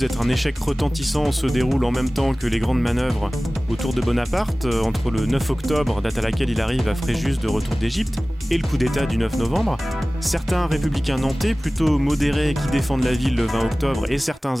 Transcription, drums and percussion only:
0.10 open hi-hat loud
0.10 mid tom medium
0.10 ride medium
0.22 snare medium
0.22 closed hi-hat medium
0.32 kick loud
0.32 snare loud
0.32 closed hi-hat medium
0.32 ride medium
0.45 ride soft
0.56 open hi-hat medium
0.56 ride medium
0.68 closed hi-hat medium
0.79 kick loud
0.79 closed hi-hat medium
0.79 ride medium
1.02 open hi-hat loud
1.02 ride medium
1.14 closed hi-hat medium
1.25 kick loud
1.25 snare loud
1.25 closed hi-hat medium
1.25 ride medium
1.37 ride soft
1.48 open hi-hat medium
1.48 ride medium
1.60 closed hi-hat medium
1.60 mid tom medium
1.60 ride soft
1.71 kick loud
1.71 closed hi-hat medium
1.71 ride medium
1.83 mid tom medium
1.94 open hi-hat loud
1.94 mid tom medium
1.94 ride medium
2.07 closed hi-hat medium
2.07 ride soft
2.17 kick loud
2.17 snare loud
2.17 closed hi-hat medium
2.17 ride medium
2.41 open hi-hat loud
2.41 ride medium
2.53 closed hi-hat medium
2.63 kick loud
2.63 closed hi-hat medium
2.63 ride medium
2.87 kick medium
2.87 open hi-hat loud
2.87 ride medium
2.99 closed hi-hat medium
3.10 kick loud
3.10 snare loud
3.10 closed hi-hat medium
3.10 ride medium
3.33 open hi-hat medium
3.33 ride medium
3.45 closed hi-hat medium
3.45 mid tom medium
3.55 kick loud
3.55 closed hi-hat medium
3.55 ride loud
3.68 snare soft
3.68 mid tom medium
3.79 open hi-hat loud
3.79 mid tom medium
3.79 ride medium
3.91 snare soft
3.91 closed hi-hat medium
4.02 kick loud
4.02 snare loud
4.02 closed hi-hat medium
4.02 ride medium
4.14 ride soft
4.25 open hi-hat medium
4.25 ride medium
4.37 closed hi-hat medium
4.48 kick loud
4.48 closed hi-hat medium
4.48 ride medium
4.71 open hi-hat loud
4.71 ride medium
4.83 closed hi-hat medium
4.94 kick loud
4.94 snare loud
4.94 closed hi-hat medium
4.94 ride medium
5.07 ride soft
5.18 open hi-hat loud
5.18 ride medium
5.30 closed hi-hat medium
5.30 mid tom medium
5.30 ride soft
5.40 kick loud
5.40 closed hi-hat medium
5.40 ride medium
5.53 mid tom medium
5.64 open hi-hat loud
5.64 mid tom medium
5.64 ride medium
5.76 closed hi-hat medium
5.76 ride soft
5.87 kick loud
5.87 snare loud
5.87 closed hi-hat medium
5.87 ride medium
6.10 open hi-hat loud
6.10 ride medium
6.22 closed hi-hat medium
6.33 kick loud
6.33 closed hi-hat medium
6.33 ride medium
6.56 kick medium
6.56 open hi-hat loud
6.56 ride medium
6.68 closed hi-hat medium
6.79 kick loud
6.79 snare loud
6.79 closed hi-hat medium
6.79 ride medium
7.02 open hi-hat medium
7.02 ride medium
7.14 closed hi-hat medium
7.14 mid tom medium
7.25 kick loud
7.25 closed hi-hat medium
7.25 ride medium
7.37 snare soft
7.37 mid tom medium
7.48 open hi-hat loud
7.48 mid tom medium
7.48 ride medium
7.60 snare medium
7.60 closed hi-hat medium
7.71 kick loud
7.71 snare loud
7.71 closed hi-hat medium
7.71 ride medium
7.84 ride soft
7.94 open hi-hat loud
7.94 ride medium
8.07 closed hi-hat medium
8.17 kick loud
8.17 closed hi-hat medium
8.17 ride medium
8.40 open hi-hat loud
8.40 ride medium
8.53 closed hi-hat medium
8.64 kick loud
8.64 snare loud
8.64 closed hi-hat medium
8.64 ride medium
8.76 ride soft
8.87 open hi-hat medium
8.87 ride medium
8.99 closed hi-hat medium
8.99 mid tom medium
8.99 ride soft
9.10 kick loud
9.10 closed hi-hat medium
9.10 ride medium
9.22 mid tom medium
9.33 open hi-hat loud
9.33 mid tom medium
9.33 ride medium
9.45 closed hi-hat medium
9.45 ride soft
9.56 kick loud
9.56 snare loud
9.56 closed hi-hat medium
9.56 ride medium
9.79 open hi-hat medium
9.79 ride medium
9.91 closed hi-hat medium
10.02 kick loud
10.02 closed hi-hat medium
10.02 ride medium
10.25 kick medium
10.25 open hi-hat loud
10.25 ride medium
10.37 closed hi-hat medium
10.48 kick loud
10.48 snare loud
10.48 closed hi-hat medium
10.48 ride medium
10.71 open hi-hat medium
10.71 ride medium
10.84 closed hi-hat medium
10.84 mid tom medium
10.94 kick loud
10.94 closed hi-hat medium
10.94 ride medium
11.06 snare soft
11.06 mid tom loud
11.18 open hi-hat loud
11.18 mid tom medium
11.18 ride medium
11.29 snare soft
11.29 closed hi-hat medium
11.40 kick loud
11.40 snare loud
11.40 closed hi-hat medium
11.40 ride medium
11.53 ride soft
11.63 open hi-hat medium
11.63 ride medium
11.76 closed hi-hat medium
11.87 kick loud
11.87 closed hi-hat medium
11.87 ride medium
12.10 open hi-hat loud
12.10 ride medium
12.22 closed hi-hat medium
12.33 kick loud
12.33 snare loud
12.33 closed hi-hat medium
12.33 ride medium
12.45 ride medium
12.56 open hi-hat medium
12.56 ride medium
12.68 closed hi-hat medium
12.68 mid tom medium
12.68 ride soft
12.79 kick loud
12.79 closed hi-hat medium
12.79 ride medium
12.91 mid tom medium
13.02 snare loud
13.02 open hi-hat loud
13.02 mid tom medium
13.02 ride medium
13.14 closed hi-hat medium
13.25 kick loud
13.25 closed hi-hat medium
13.25 ride medium
13.37 snare loud
13.37 ride medium
13.48 open hi-hat medium
13.60 closed hi-hat medium
13.60 ride medium
13.71 kick loud
13.71 closed hi-hat medium
13.71 ride medium
13.94 kick medium
13.94 open hi-hat loud
13.94 ride medium
14.07 closed hi-hat medium

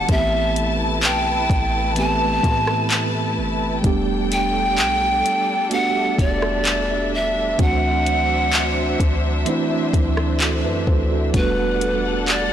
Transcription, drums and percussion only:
0.09 kick loud
0.09 closed hi-hat medium
0.56 closed hi-hat medium
1.03 clap loud
1.03 closed hi-hat medium
1.50 kick medium
1.50 closed hi-hat medium
1.96 closed hi-hat medium
2.43 kick medium
2.43 closed hi-hat medium
2.67 cross-stick medium
2.90 clap loud
2.90 closed hi-hat medium
3.84 kick loud
3.84 closed hi-hat medium
4.32 closed hi-hat medium
4.78 clap loud
4.78 closed hi-hat medium
5.26 closed hi-hat medium
5.71 closed hi-hat medium
6.19 kick loud
6.19 closed hi-hat medium
6.42 cross-stick medium
6.65 clap loud
6.65 closed hi-hat medium
7.59 kick loud
7.59 closed hi-hat medium
8.06 closed hi-hat medium
8.53 clap loud
8.53 closed hi-hat medium
9.00 kick medium
9.00 closed hi-hat medium
9.46 closed hi-hat medium
9.93 kick loud
9.93 closed hi-hat medium
10.17 cross-stick medium
10.40 clap loud
10.40 closed hi-hat medium
10.87 kick loud
11.34 kick loud
11.34 closed hi-hat medium
11.81 closed hi-hat medium
12.28 clap loud
12.28 closed hi-hat medium

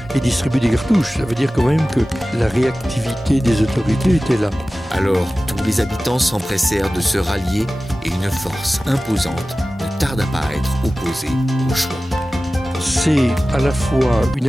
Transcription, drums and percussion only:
0.10 cross-stick medium
0.10 closed hi-hat medium
0.22 closed hi-hat medium
0.31 kick medium
0.31 closed hi-hat medium
0.53 closed hi-hat medium
0.64 closed hi-hat medium
0.73 kick medium
0.73 closed hi-hat soft
0.95 cross-stick medium
0.95 closed hi-hat medium
1.06 closed hi-hat medium
1.16 kick medium
1.16 closed hi-hat soft
1.37 closed hi-hat medium
1.48 closed hi-hat soft
1.58 kick medium
1.58 closed hi-hat soft
1.79 cross-stick medium
1.79 closed hi-hat medium
1.90 closed hi-hat medium
2.00 kick medium
2.00 closed hi-hat medium
2.21 closed hi-hat medium
2.32 closed hi-hat medium
2.42 kick medium
2.42 closed hi-hat soft
2.63 cross-stick medium
2.63 closed hi-hat medium
2.75 closed hi-hat medium
2.84 kick medium
2.84 closed hi-hat medium
3.05 closed hi-hat medium
3.17 closed hi-hat medium
3.26 kick medium
3.26 closed hi-hat medium
3.47 cross-stick medium
3.47 closed hi-hat medium
3.58 closed hi-hat medium
3.68 kick medium
3.68 cross-stick medium
3.68 closed hi-hat medium
3.89 closed hi-hat medium
4.00 closed hi-hat medium
4.10 kick medium
4.10 closed hi-hat soft
4.31 cross-stick medium
4.31 closed hi-hat medium
4.42 closed hi-hat medium
4.52 kick medium
4.52 closed hi-hat soft
4.73 closed hi-hat medium
4.84 closed hi-hat soft
4.94 kick medium
4.94 closed hi-hat soft
4.94 shaker medium
5.15 cross-stick medium
5.15 closed hi-hat medium
5.15 shaker medium
5.26 closed hi-hat medium
5.36 kick medium
5.36 closed hi-hat soft
5.36 shaker medium
5.57 closed hi-hat medium
5.57 shaker medium
5.68 closed hi-hat medium
5.78 kick loud
5.78 closed hi-hat medium
5.78 shaker medium
5.91 shaker soft
6.00 cross-stick medium
6.00 closed hi-hat medium
6.00 shaker medium
6.11 closed hi-hat medium
6.21 kick medium
6.21 closed hi-hat medium
6.21 shaker medium
6.34 shaker soft
6.42 closed hi-hat medium
6.42 shaker medium
6.53 closed hi-hat medium
6.53 shaker soft
6.63 kick medium
6.63 closed hi-hat medium
6.63 shaker medium
6.84 cross-stick medium
6.84 closed hi-hat medium
6.84 shaker medium
6.95 closed hi-hat medium
7.05 kick medium
7.05 closed hi-hat medium
7.05 shaker medium
7.26 closed hi-hat medium
7.26 shaker medium
7.38 closed hi-hat medium
7.48 kick medium
7.48 closed hi-hat medium
7.48 shaker medium
7.59 shaker soft
7.69 cross-stick medium
7.69 closed hi-hat medium
7.69 shaker medium
7.80 closed hi-hat medium
7.90 kick medium
7.90 closed hi-hat soft
7.90 shaker medium
8.01 shaker soft
8.11 closed hi-hat medium
8.11 shaker medium
8.22 closed hi-hat soft
8.22 shaker soft
8.32 kick medium
8.32 closed hi-hat medium
8.32 shaker medium
8.53 cross-stick medium
8.53 closed hi-hat medium
8.53 shaker medium
8.65 closed hi-hat medium
8.74 kick medium
8.74 closed hi-hat medium
8.74 shaker medium
8.95 closed hi-hat medium
8.95 shaker medium
9.06 closed hi-hat medium
9.16 kick medium
9.16 closed hi-hat soft
9.16 shaker medium
9.28 shaker soft
9.38 cross-stick medium
9.38 closed hi-hat medium
9.38 shaker medium
9.48 closed hi-hat medium
9.58 kick medium
9.58 closed hi-hat medium
9.58 shaker medium
9.70 shaker soft
9.79 closed hi-hat medium
9.79 shaker medium
9.91 closed hi-hat medium
9.91 shaker soft
10.00 kick medium
10.00 closed hi-hat medium
10.00 shaker loud
10.21 cross-stick medium
10.21 closed hi-hat medium
10.21 shaker medium
10.33 closed hi-hat medium
10.33 shaker soft
10.42 kick medium
10.42 cross-stick medium
10.42 closed hi-hat medium
10.42 shaker medium
10.54 shaker soft
10.64 closed hi-hat medium
10.64 shaker medium
10.75 closed hi-hat medium
10.75 shaker soft
10.85 kick medium
10.85 closed hi-hat soft
10.85 shaker loud
11.06 cross-stick medium
11.06 closed hi-hat medium
11.06 shaker medium
11.17 closed hi-hat medium
11.17 shaker soft
11.27 kick medium
11.27 closed hi-hat medium
11.27 shaker medium
11.38 shaker soft
11.48 closed hi-hat medium
11.48 shaker medium
11.59 closed hi-hat medium
11.69 kick loud
11.69 closed hi-hat medium
11.69 crash loud
11.69 shaker loud
11.90 cross-stick medium
11.90 closed hi-hat medium
11.90 shaker medium
12.02 closed hi-hat medium
12.11 kick medium
12.11 closed hi-hat medium
12.11 shaker loud
12.33 cross-stick medium
12.33 closed hi-hat medium
12.33 shaker medium
12.44 closed hi-hat medium
12.53 kick loud
12.53 closed hi-hat medium
12.53 shaker loud
12.75 cross-stick medium
12.75 closed hi-hat medium
12.75 shaker medium
12.86 closed hi-hat medium
12.96 kick medium
12.96 closed hi-hat medium
12.96 shaker loud
13.17 cross-stick medium
13.17 closed hi-hat medium
13.17 shaker medium
13.28 closed hi-hat medium
13.38 kick loud
13.38 closed hi-hat medium
13.38 shaker loud
13.59 cross-stick medium
13.59 closed hi-hat medium
13.59 shaker medium
13.71 closed hi-hat medium
13.80 kick medium
13.80 closed hi-hat medium
13.80 shaker loud
14.01 cross-stick medium
14.01 closed hi-hat medium
14.13 closed hi-hat medium
14.22 kick loud
14.22 closed hi-hat medium
14.22 shaker medium

